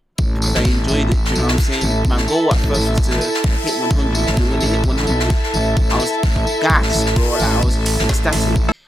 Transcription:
0.18 0.52 A1 medium
0.18 8.72 E4 medium
0.18 kick loud
0.18 tambourine medium
0.24 8.72 A4 medium
0.42 tambourine medium
0.50 8.72 E5 medium
0.54 0.87 A1 loud
0.54 snare soft
0.65 kick loud
0.65 snare loud
0.65 tambourine medium
0.88 1.33 A1 loud
0.88 tambourine medium
1.12 kick loud
1.12 tambourine medium
1.24 snare soft
1.35 1.56 B1 medium
1.35 tambourine medium
1.48 snare medium
1.58 kick loud
1.58 snare loud
1.58 tambourine medium
1.71 snare soft
1.81 2.03 A1 medium
1.81 tambourine medium
2.05 kick loud
2.05 tambourine medium
2.17 snare medium
2.28 tambourine medium
2.51 2.73 A1 medium
2.51 kick loud
2.51 snare loud
2.51 tambourine medium
2.64 kick medium
2.74 3.19 A1 medium
2.74 tambourine medium
2.98 kick loud
2.98 tambourine medium
3.10 snare soft
3.21 tambourine medium
3.34 snare soft
3.44 3.55 A1 medium
3.44 kick loud
3.44 snare loud
3.44 open hi-hat medium
3.67 tambourine medium
3.91 4.25 A1 medium
3.91 kick loud
3.91 tambourine medium
4.15 tambourine medium
4.27 4.59 A1 loud
4.27 snare medium
4.37 kick loud
4.37 snare loud
4.37 tambourine medium
4.60 5.05 A1 medium
4.60 tambourine medium
4.84 kick loud
4.84 tambourine medium
4.96 snare soft
5.07 5.29 B1 medium
5.07 tambourine medium
5.19 snare medium
5.30 kick loud
5.30 snare loud
5.30 tambourine medium
5.43 snare soft
5.54 5.75 A1 loud
5.54 tambourine medium
5.77 5.98 A1 medium
5.77 kick loud
5.77 tambourine medium
5.89 snare soft
6.00 tambourine medium
6.23 6.45 A1 medium
6.23 kick loud
6.23 snare loud
6.23 tambourine medium
6.36 kick medium
6.47 tambourine medium
6.70 6.91 A1 medium
6.70 kick loud
6.70 tambourine medium
6.82 snare soft
6.93 7.15 A1 medium
6.93 tambourine medium
7.06 snare soft
7.16 kick loud
7.16 snare loud
7.16 open hi-hat medium
7.39 7.61 A1 medium
7.39 tambourine medium
7.63 7.97 A1 medium
7.63 8.72 E3 medium
7.63 8.72 A3 medium
7.63 8.72 A4 medium
7.63 kick loud
7.63 tambourine medium
7.86 open hi-hat medium
7.86 tambourine medium
7.99 8.31 A1 medium
7.99 snare soft
8.09 kick loud
8.09 snare loud
8.09 tambourine medium
8.33 8.72 A1 medium
8.33 snare soft
8.33 open hi-hat medium
8.33 tambourine medium
8.56 kick loud
8.56 tambourine medium
8.68 8.72 A3 medium
8.68 8.72 E4 medium
8.68 8.72 A4 loud
8.68 snare soft

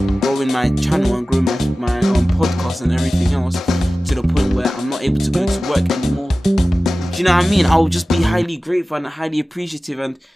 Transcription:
0.00 0.16 G2 medium
0.09 kick medium
0.22 snare medium
0.22 closed hi-hat medium
0.35 closed hi-hat medium
0.49 closed hi-hat medium
0.64 0.93 D2 medium
0.77 closed hi-hat soft
0.91 1.13 G3 medium
0.91 closed hi-hat soft
1.05 kick medium
1.05 closed hi-hat medium
1.32 1.44 F2 medium
1.32 closed hi-hat medium
1.47 snare medium
1.47 closed hi-hat soft
1.60 1.71 D2 medium
1.60 closed hi-hat medium
1.87 muted fingered electric bass stroke soft
1.87 kick medium
1.87 closed hi-hat medium
2.02 2.13 G3 medium
2.02 snare soft
2.02 closed hi-hat medium
2.15 2.71 F2 medium
2.15 kick medium
2.15 closed hi-hat medium
2.29 kick medium
2.43 snare medium
2.43 closed hi-hat soft
2.57 snare soft
2.70 closed hi-hat medium
2.85 3.07 E2 medium
2.98 open hi-hat medium
3.13 3.57 F2 medium
3.25 kick medium
3.25 closed hi-hat medium
3.54 snare soft
3.54 closed hi-hat medium
3.68 4.12 F2 medium
3.68 snare medium
3.68 closed hi-hat soft
3.81 kick medium
3.81 closed hi-hat medium
4.09 kick medium
4.09 closed hi-hat soft
4.24 4.34 E2 medium
4.37 4.59 G2 medium
4.37 kick medium
4.37 snare soft
4.37 closed hi-hat medium
4.51 kick medium
4.65 snare medium
4.65 closed hi-hat soft
4.79 closed hi-hat medium
4.92 closed hi-hat medium
5.07 5.36 D2 medium
5.20 closed hi-hat medium
5.33 5.57 G3 medium
5.33 closed hi-hat medium
5.47 kick medium
5.47 snare soft
5.47 closed hi-hat medium
5.62 snare soft
5.75 5.87 F2 medium
5.75 closed hi-hat medium
5.89 snare medium
5.89 closed hi-hat medium
6.03 6.14 D2 medium
6.03 closed hi-hat medium
6.30 muted fingered electric bass stroke soft
6.30 kick medium
6.30 closed hi-hat soft
6.44 6.56 G3 medium
6.44 closed hi-hat medium
6.58 7.13 F2 medium
6.58 kick loud
6.58 closed hi-hat medium
6.72 kick medium
6.85 snare medium
6.85 closed hi-hat medium
7.00 snare soft
7.13 closed hi-hat medium
7.27 7.50 E2 medium
7.40 open hi-hat medium
7.55 7.99 F2 medium
7.68 kick medium
7.68 closed hi-hat medium
7.95 closed hi-hat soft
8.10 8.21 F2 medium
8.10 snare medium
8.10 closed hi-hat soft
8.23 8.43 A2 medium
8.23 kick medium
8.23 closed hi-hat medium

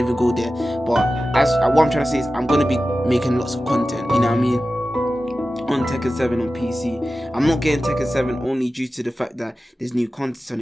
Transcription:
0.00 0.98 E2 medium
0.00 0.21 B3 soft
0.00 0.60 E4 soft
0.00 0.55 A4 medium
0.00 0.99 B4 medium
0.00 0.58 A5 medium
0.00 0.99 B5 medium
0.21 0.81 B3 medium
0.60 0.97 E4 medium
0.96 2.46 B1 medium
0.96 1.32 F#5 medium
0.96 1.34 F#6 loud
1.34 1.96 B4 medium
1.34 2.46 E5 medium
1.34 2.50 E6 medium
1.73 2.34 B3 medium
2.11 2.73 D4 medium
2.49 3.13 F#2 medium
2.49 3.66 D5 medium
2.49 3.69 D6 loud
2.89 3.53 B4 medium
3.29 3.94 B3 medium
3.67 4.10 D4 soft
3.67 4.08 C#5 medium
3.67 4.08 C#6 medium
4.10 5.75 A1 medium
4.10 4.91 C#5 medium
4.10 4.95 C#6 medium
4.53 4.94 B4 soft
4.94 5.62 B3 soft
4.94 6.18 B4 medium
4.94 5.77 B5 medium
5.38 6.04 E4 soft
5.78 6.44 E2 soft
5.78 7.38 B5 soft
5.78 7.40 E6 soft
5.84 7.42 B6 soft
6.20 6.85 B4 soft
6.60 7.27 B3 soft
7.02 7.43 E4 soft
7.44 8.46 B1 medium
7.83 8.46 B4 soft
7.83 8.46 D5 medium
7.83 8.46 D6 medium
8.24 8.46 B3 soft

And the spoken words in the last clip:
even go there. But as uh, what I'm trying to say is I'm gonna be making lots of content. You know what I mean? On Tekken 7 on PC. I'm not getting Tekken 7 only due to the fact that there's new content on